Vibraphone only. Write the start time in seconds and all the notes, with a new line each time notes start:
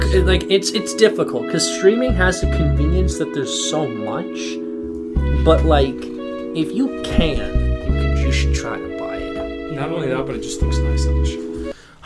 Already playing: B3 D#4 E4 G#4
0.23 B3 D#4 E4 G#4
0.91 B3 D#4 E4 G#4
1.05 B3 C#4 E4 G#4
2.42 B3 C#4 E4 G#4
2.97 B3 D#4 E4 G#4
3.64 B3 D#4 E4 G#4
4.31 B3 D#4 E4 G#4
5.16 B3 D#4 F#4 B4
5.70 B3 D#4 F#4 A#4
6.38 B3 D#4 F#4 A#4
6.51 B3 D#4 F#4 A#4
7.88 C#4 E4 G#4 A#4
8.41 C#4 E4 G#4 A#4
9.09 C#4 E4 G#4 A#4
9.78 C#4 E4 G#4 A#4
10.60 B3 D#4 E4 G#4
11.13 B3 D#4 E4 G#4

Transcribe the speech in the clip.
C- Like it's it's difficult because streaming has the convenience that there's so much, but like if you can, you could you should try to buy it. You Not know only that, but it just looks nice on the show.